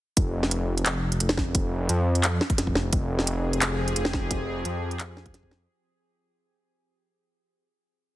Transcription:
0.17 detuned saw bass F1, kick, closed hi-hat
0.43 snare
0.51 closed hi-hat
0.78 closed hi-hat
0.86 detuned saw bass F1, clap, closed hi-hat
1.12 closed hi-hat
1.20 detuned saw bass F1, closed hi-hat
1.29 snare
1.38 kick, snare
1.55 kick, closed hi-hat
1.89 detuned saw bass F2, closed hi-hat
2.15 closed hi-hat
2.24 clap, closed hi-hat
2.41 snare
2.50 kick, closed hi-hat
2.58 detuned saw bass F1, snare, closed hi-hat
2.67 kick
2.75 snare
2.93 detuned saw bass F1, synth drone F3 C4 G4 G#4, kick, closed hi-hat
3.19 snare
3.27 closed hi-hat
3.53 closed hi-hat
3.62 detuned saw bass F1, clap, closed hi-hat
3.88 closed hi-hat
3.96 detuned saw bass F1, closed hi-hat
4.05 snare
4.13 kick, snare
4.31 kick, closed hi-hat
4.65 detuned saw bass F2, closed hi-hat
4.91 closed hi-hat
5.00 clap, closed hi-hat
5.17 snare
5.26 kick, closed hi-hat
5.34 snare, closed hi-hat
5.43 kick
5.51 snare

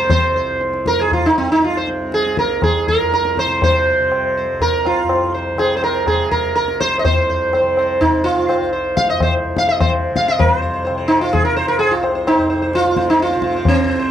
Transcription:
Already playing: tanpura C2 F2 C3
0.10 sitar C5, tabla tin, tabla ge
0.29 tanpura C2
0.36 sitar C5
0.61 tabla te
0.73 tabla te
0.83 tanpura F2, sitar A#4, tabla ke
0.99 sitar G#4, tabla te
1.12 sitar F4, tabla tin, tabla ge
1.26 sitar D#4
1.37 tanpura C3, sitar C4
1.52 sitar D#4
1.62 sitar F4, tabla te
1.77 sitar C5
1.87 tanpura C3, tabla te
2.12 sitar G#4, tabla te
2.25 tabla te
2.37 sitar A#4, tabla ke
2.43 tanpura C2
2.50 tabla te
2.62 sitar G#4, tabla na, tabla ge
2.88 sitar A#4, tabla ge
2.96 tanpura F2
3.12 sitar A#4, tabla te
3.25 tabla te
3.37 sitar C5, tabla ke
3.47 tanpura C3, tabla te
3.62 sitar C5, tabla tin, tabla ge
4.00 tanpura C3
4.12 tabla na
4.37 sitar C5
4.52 tanpura C2
4.60 sitar A#4, tabla tin, tabla ge
4.85 sitar F4, tabla na
5.03 tanpura F2
5.09 tabla na
5.34 sitar C5
5.55 tanpura C3, tabla na
5.59 sitar G#4
5.77 sitar C5
5.82 sitar A#4, tabla na
6.06 tanpura C3, sitar G#4, tabla na, tabla ge
6.31 sitar A#4, tabla ge
6.55 tanpura C2, sitar A#4, tabla te
6.68 tabla te
6.80 sitar C5, tabla ke
6.93 tabla te
6.99 sitar D#5
7.05 tanpura F2, sitar C5, tabla tin, tabla ge
7.29 sitar C5
7.53 sitar C5, tabla na
7.61 tanpura C3
7.77 sitar C5, tabla na
8.01 sitar D#4, tabla tin, tabla ge
8.11 tanpura C3
8.24 sitar F4, tabla na
8.48 sitar C5, tabla na
8.60 tanpura C2
8.73 sitar C5
8.97 sitar F5, tabla ke
9.09 tanpura F2, sitar D#5, tabla te
9.20 sitar C5, tabla na, tabla ge
9.57 sitar F5, tabla ke
9.61 tanpura C3
9.68 sitar D#5, tabla te
9.80 sitar C5, tabla na, tabla ge
10.11 tanpura C3
10.16 sitar F5, tabla ke
10.28 sitar D#5, tabla te
10.38 tanpura F2, sitar A#4, tabla tin, tabla ge
10.62 sitar C5
10.74 sitar C5
10.85 sitar C5, tabla na
10.89 tanpura C3
10.98 sitar C5
11.08 sitar D#4, tabla na
11.21 sitar F4
11.33 sitar G#4, tabla tin, tabla ge
11.37 tanpura C3
11.45 sitar A#4
11.56 sitar C5
11.68 sitar A#4
11.79 sitar G#4, tabla na
11.89 tanpura C2, sitar F4
12.02 sitar C5, tabla na
12.15 sitar C5
12.27 sitar D#4, tabla na
12.37 tanpura F2, sitar C5
12.50 sitar C5, tabla na
12.62 sitar C5
12.73 sitar F4, tabla te
12.85 tanpura C3, tabla te
12.97 sitar C5, tabla ke
13.08 sitar D#4, tabla te
13.20 sitar F4, tabla te
13.31 sitar C5, tabla te
13.35 tanpura C3
13.42 sitar C5, tabla ke
13.54 sitar C5, tabla te
13.65 sitar C4, tabla tin, tabla ge
13.78 sitar C5
13.84 tanpura C2
13.89 sitar C5
14.00 sitar C5

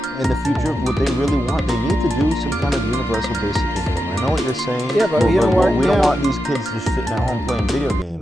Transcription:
Already playing: string section D3 A#3 F4, tine electric piano A#3 D4 F4, synth keys A#5
0.04 synth bell F6, closed hi-hat
0.24 808-style bass A#1, synth keys A#5, kick, closed hi-hat
0.45 808-style bass A#2, synth keys A5, closed hi-hat
0.55 808-style bass A#2, kick
0.66 synth keys A#5, closed hi-hat
0.76 808-style bass C2
0.86 synth keys D6, synth bell D#6, closed hi-hat
0.97 808-style bass A#1, kick
1.07 snare, closed hi-hat
1.28 808-style bass A#1, synth keys C6, kick, closed hi-hat
1.48 808-style bass A#1, synth bell D6, kick, closed hi-hat
1.59 kick, cross-stick
1.69 synth keys A#5, synth bell C6, snare, closed hi-hat
1.86 808-style bass A#1, tine electric piano A#3 F4, kick, closed hi-hat
1.90 tine electric piano D5, synth keys A#5
2.10 synth keys A5, closed hi-hat
2.21 808-style bass A#1, kick
2.31 synth keys A#5, closed hi-hat
2.52 808-style bass F2, synth keys D6, synth bell F6, closed hi-hat
2.62 808-style bass A#1, kick
2.73 snare, closed hi-hat
2.93 synth keys C6, synth bell D6, closed hi-hat
3.04 808-style bass C2
3.14 synth keys A#5, synth bell G6, closed hi-hat
3.24 cross-stick, closed hi-hat
3.35 synth bell F6, closed hi-hat
3.55 808-style bass A#1, synth keys A#5, kick, closed hi-hat
3.76 synth keys A5, open hi-hat
3.86 808-style bass F2, kick
3.97 synth keys A#5, closed hi-hat
4.17 synth keys D6, synth bell D6, closed hi-hat
4.28 808-style bass A#1, kick
4.38 snare, closed hi-hat
4.48 closed hi-hat
4.59 synth keys C6, closed hi-hat
4.79 closed hi-hat
4.90 cross-stick, snare
5.00 synth keys A#5, synth bell F6, snare, closed hi-hat
5.17 808-style bass A#1, tine electric piano A#3 F4, synth keys A#5, kick, closed hi-hat
5.25 tine electric piano D4
5.42 synth keys A5, closed hi-hat
5.52 808-style bass A#1, kick
5.62 synth keys A#5, closed hi-hat
5.83 808-style bass A1, synth keys D6, synth bell F6, closed hi-hat
5.93 808-style bass A#1, kick
6.04 snare, closed hi-hat
6.24 synth keys C6, synth bell D6, closed hi-hat
6.45 synth keys A#5, synth bell G6, closed hi-hat
6.55 cross-stick, closed hi-hat
6.66 synth bell F6, closed hi-hat
6.86 808-style bass A#1, synth keys A#5, kick, closed hi-hat
7.07 808-style bass A#2, synth keys A5, closed hi-hat
7.17 808-style bass A#2, kick
7.28 synth keys A#5, closed hi-hat
7.38 808-style bass C2
7.49 synth keys D6, synth bell D#6, closed hi-hat
7.59 808-style bass A#1, kick
7.69 snare, closed hi-hat
7.90 808-style bass A#1, synth keys C6, kick, closed hi-hat

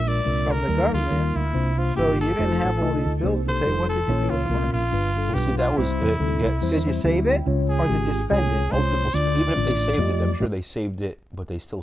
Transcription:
Already playing: fingered electric bass A#1, tine electric piano A#2
0.06 tine electric piano G#3 D4 F4 A#4, trumpet D5
0.25 fingered electric bass C2, tine electric piano G#3 D4 F4 A#4
0.51 trumpet A#4
0.68 fingered electric bass D#2, tine electric piano D#3 G3 A#3 D#4 A#4
0.93 fingered electric bass D2, trumpet F4
1.10 fingered electric bass D#2, tine electric piano G3 A#3 D#4 A#4
1.35 fingered electric bass D2, trumpet E4
1.53 fingered electric bass C2, tine electric piano C3 A#3 D4 F4 C5
1.77 tine electric piano A#3 D4 F4 C5, trumpet F4
1.95 fingered electric bass G1, tine electric piano A#3 D4 F4 G4, trumpet G4
2.21 trumpet A4
2.38 fingered electric bass F1, tine electric piano A3 D#4 F4 C5
2.63 fingered electric bass A1
2.80 fingered electric bass C2, tine electric piano A3 D#4 F4 D#5
3.05 fingered electric bass D2
3.22 fingered electric bass C2, tine electric piano C3 A#3 D#4 G4 C5
3.46 tine electric piano A#3 D#4 G4 A4, trumpet C5
3.64 fingered electric bass F1, tine electric piano G3 D#4 F4 G4
3.71 tine electric piano A4
3.89 trumpet A4
4.07 fingered electric bass A#1, tine electric piano A#2 A#3 C#4 F4 C#5
4.30 fingered electric bass C#2, trumpet F4
4.49 fingered electric bass C2, tine electric piano A#3 C4 F4 A#4
4.55 tine electric piano C#4
4.73 fingered electric bass A#1, trumpet F4
4.92 fingered electric bass G1, tine electric piano G2 G3 D4 F4 B4
5.16 tine electric piano G3 D4 F4 A4
5.33 fingered electric bass B1, tine electric piano G3 D4 F4 B4, trumpet G4
5.58 trumpet F4
5.77 fingered electric bass C2, tine electric piano C3 G3 C4 E4 C5, trumpet E4
6.02 fingered electric bass E2
6.18 fingered electric bass D2, tine electric piano G3 C4 D#4 A4
6.25 tine electric piano E4
6.43 fingered electric bass C2
6.61 fingered electric bass E2, tine electric piano G3 C4 E4 C5
6.86 tine electric piano G3 C4 E4 C5
7.04 fingered electric bass D2, tine electric piano G3 C4 E4 G4 E5
7.29 tine electric piano G5
7.45 fingered electric bass C#2, tine electric piano C#3 G#3 C#4 F4 C#5
7.69 trumpet G#4
7.88 fingered electric bass G#1, tine electric piano G#3 C#4 F4 G4
8.30 fingered electric bass C2, tine electric piano G#3 C#4 F4 C#5, trumpet G#4
8.71 fingered electric bass C2, tine electric piano G#3 C#4 D#4 C#5, trumpet C5
8.78 tine electric piano F4
9.13 fingered electric bass D2, tine electric piano D3 A3 D4 F4 D5, trumpet D5
9.56 fingered electric bass A1, tine electric piano A3 D4 F4 D5
9.97 fingered electric bass F2, tine electric piano A3 F4 G4 D#5
10.40 fingered electric bass A1, tine electric piano A3 F4 G4 D#5

